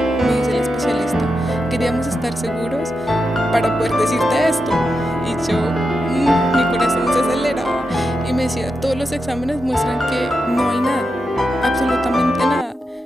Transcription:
0.00 0.25 C2 medium
0.00 0.20 C4 loud
0.00 0.24 E4 loud
0.00 0.24 A4 medium
0.00 0.24 C5 medium
0.00 0.24 E5 medium
0.19 0.51 D2 medium
0.19 0.82 B3 loud
0.52 0.80 F4 medium
0.52 0.80 B4 medium
0.52 0.81 F5 medium
0.82 1.15 D4 medium
0.82 1.12 F4 medium
0.82 1.13 B4 medium
0.82 1.13 F5 medium
1.13 1.46 E1 medium
1.13 1.45 E2 medium
1.13 2.77 A3 medium
1.48 1.77 A4 medium
1.48 1.77 C5 medium
1.48 1.77 E5 medium
1.80 2.09 A4 soft
1.80 2.10 C5 medium
1.80 2.10 E5 medium
2.12 2.44 E2 medium
2.47 2.76 G#4 medium
2.47 2.76 B4 medium
2.47 2.76 E5 medium
2.79 3.06 G#4 medium
2.79 3.06 B4 soft
2.79 3.06 E5 medium
3.07 4.67 A1 medium
3.07 4.67 A2 medium
3.07 3.35 A4 medium
3.07 3.35 E5 medium
3.07 3.36 A5 medium
3.23 3.45 C4 medium
3.36 3.60 A3 medium
3.36 3.63 F5 medium
3.36 3.64 F6 medium
3.52 3.74 E4 medium
3.63 3.79 D4 medium
3.63 3.90 E5 medium
3.63 3.92 E6 medium
3.79 4.01 E4 medium
3.91 4.15 C4 medium
3.91 4.18 D5 medium
3.91 4.19 D6 loud
4.07 4.28 A3 medium
4.19 4.41 E4 medium
4.19 4.68 C5 medium
4.19 4.68 A5 medium
4.19 4.71 C6 medium
4.33 4.46 D4 medium
4.46 4.66 E4 medium
4.60 4.72 C4 medium
4.70 5.47 E1 medium
4.70 5.48 E2 medium
4.70 5.99 B4 medium
4.70 5.99 G#5 medium
4.70 6.02 B5 loud
4.85 5.05 E4 medium
5.00 5.19 G#4 medium
5.12 5.32 E4 medium
5.25 5.38 D4 medium
5.38 5.51 E4 medium
5.51 6.27 E2 medium
5.63 5.84 D4 medium
5.76 5.97 G#4 medium
5.89 6.10 F4 medium
6.01 6.15 E4 medium
6.15 6.28 F4 medium
6.26 7.91 F1 medium
6.26 7.91 F2 medium
6.26 6.52 A4 medium
6.26 6.53 F5 medium
6.26 6.54 A5 loud
6.41 6.63 C4 medium
6.54 6.76 A3 medium
6.54 6.80 F5 medium
6.54 6.81 F6 loud
6.68 6.89 F4 medium
6.80 6.95 E4 soft
6.80 7.06 E5 medium
6.80 7.08 E6 loud
6.95 7.17 F4 medium
7.07 7.31 C4 medium
7.07 7.62 D5 medium
7.07 7.65 D6 loud
7.23 7.46 A3 medium
7.37 7.60 F4 medium
7.52 7.66 E4 medium
7.65 7.90 F4 medium
7.65 7.94 C5 medium
7.65 7.95 C6 medium
7.81 7.96 C4 medium
7.90 9.67 E2 medium
7.90 9.69 B3 medium
7.90 9.69 E4 soft
7.90 9.44 G#5 medium
7.94 9.69 E1 medium
7.94 9.40 G#4 medium
7.94 9.40 E5 medium
9.73 10.56 D2 medium
9.73 10.01 A4 medium
9.73 10.01 F5 medium
9.73 10.02 A5 medium
9.88 10.11 D4 medium
10.01 10.25 C4 medium
10.01 10.29 F5 medium
10.01 10.30 F6 medium
10.17 10.39 F4 medium
10.31 10.45 E4 soft
10.31 10.57 E5 medium
10.31 10.58 E6 medium
10.47 10.59 F4 medium
10.57 11.35 G2 medium
10.57 10.83 D5 medium
10.57 10.83 B5 medium
10.57 10.84 D6 loud
10.72 10.93 D4 medium
10.84 11.06 B3 medium
10.84 11.34 C5 medium
10.84 11.37 C6 loud
10.98 11.19 G4 medium
11.13 11.25 F4 medium
11.27 11.39 G4 medium
11.36 12.11 C2 medium
11.36 11.63 B4 medium
11.36 11.63 G5 medium
11.36 11.64 B5 loud
11.53 11.72 E4 medium
11.63 11.85 C4 medium
11.63 11.88 G5 medium
11.63 11.89 G6 loud
11.77 11.97 G4 medium
11.89 12.02 F4 soft
11.89 12.13 E5 medium
11.89 12.14 E6 medium
12.02 12.14 G4 medium
12.14 12.61 F2 medium
12.14 12.38 D5 medium
12.14 12.39 D6 loud
12.28 12.48 C4 medium
12.40 12.61 A4 medium
12.40 12.61 C5 medium
12.40 12.61 A5 medium
12.40 12.61 C6 loud
12.55 12.61 F4 medium

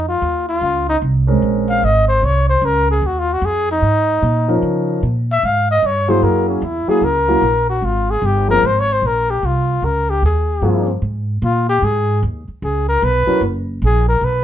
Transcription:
0.00 0.21 F2 medium
0.08 0.45 F4 medium
0.22 0.60 D#2 medium
0.49 0.85 F4 medium
0.62 1.00 C#2 medium
0.89 0.97 D#4 medium
1.02 1.41 C2 medium
1.27 1.79 G#3 medium
1.27 1.79 C4 soft
1.27 1.79 C#4 soft
1.27 1.79 A#4 medium
1.42 1.81 A#1 medium
1.69 1.86 F5 medium
1.83 2.21 G#1 medium
1.83 2.08 D#5 medium
2.08 2.26 C5 medium
2.22 2.61 C2 medium
2.22 2.49 C#5 medium
2.49 2.67 C5 medium
2.62 3.01 C#2 medium
2.62 2.89 A#4 medium
2.91 3.08 G#4 medium
3.01 3.41 D#2 medium
3.07 3.21 F#4 medium
3.19 3.34 F4 medium
3.33 3.47 F#4 medium
3.42 3.81 F2 medium
3.42 3.69 G#4 medium
3.71 4.60 D#4 medium
3.82 4.21 G#2 medium
4.22 4.61 A#2 medium
4.48 5.00 F3 medium
4.48 5.00 C#4 soft
4.48 5.00 D#4 medium
4.48 5.00 A#4 medium
4.62 5.01 C#3 medium
5.03 5.42 A#2 medium
5.32 5.47 E5 medium
5.43 5.82 G#2 medium
5.43 5.70 F5 medium
5.71 5.88 D#5 medium
5.83 6.21 G2 medium
5.83 6.11 C#5 medium
6.08 6.60 F#3 medium
6.08 6.60 A#3 medium
6.08 6.60 E4 medium
6.08 6.60 G#4 medium
6.08 6.25 C5 medium
6.22 6.61 F#2 medium
6.22 6.48 A#4 medium
6.49 6.65 C#4 medium
6.62 6.86 E2 medium
6.62 6.89 E4 medium
6.88 7.01 F#3 medium
6.88 7.01 A#3 medium
6.88 7.01 E4 medium
6.88 7.02 G#4 medium
6.88 7.05 G#4 medium
6.88 muted upright bass stroke soft
7.01 7.41 C#2 medium
7.01 7.69 A#4 medium
7.28 7.41 F#3 medium
7.28 7.41 A#3 medium
7.28 7.41 E4 medium
7.28 7.42 A#4 medium
7.41 7.81 A#1 medium
7.70 7.86 F#4 medium
7.82 8.21 G#1 medium
7.82 8.12 F4 medium
8.11 8.27 G#4 medium
8.22 8.61 G1 medium
8.22 8.50 G4 medium
8.48 8.61 F3 soft
8.48 8.61 A#3 soft
8.48 8.61 C4 soft
8.48 8.62 G#4 medium
8.48 8.68 A#4 medium
8.63 9.02 G#1 medium
8.63 8.81 C5 medium
8.79 8.94 C#5 medium
8.93 9.08 C5 medium
9.02 9.41 A#1 medium
9.06 9.32 A#4 medium
9.31 9.47 G4 medium
9.43 9.82 C2 medium
9.43 9.86 F4 medium
9.82 10.21 C#2 medium
9.82 10.12 A#4 medium
10.10 10.24 G4 medium
10.22 10.61 D#2 medium
10.22 10.93 G#4 medium
10.62 11.01 G2 medium
10.62 10.86 F3 soft
10.62 10.86 A#3 soft
10.62 10.86 C4 soft
10.62 10.86 G#4 medium
11.02 11.41 G#2 medium
11.42 11.81 A#2 medium
11.42 11.67 F4 medium
11.69 11.86 G4 medium
11.82 12.21 G#2 medium
11.82 12.23 G#4 medium
12.23 12.46 D#2 medium
12.48 muted upright bass stroke soft
12.62 13.01 C#2 medium
12.62 12.87 G#4 medium
12.89 13.06 A#4 medium
13.02 13.26 B1 medium
13.02 13.43 B4 medium
13.27 13.40 F#3 soft
13.27 13.41 C#4 soft
13.27 13.40 E4 soft
13.27 13.41 A#4 medium
13.27 muted upright bass stroke soft
13.41 13.80 F#1 medium
13.82 14.21 A#1 medium
13.86 14.08 G#4 medium
14.08 14.26 A#4 medium
14.21 14.43 B1 medium
14.21 14.43 B4 medium

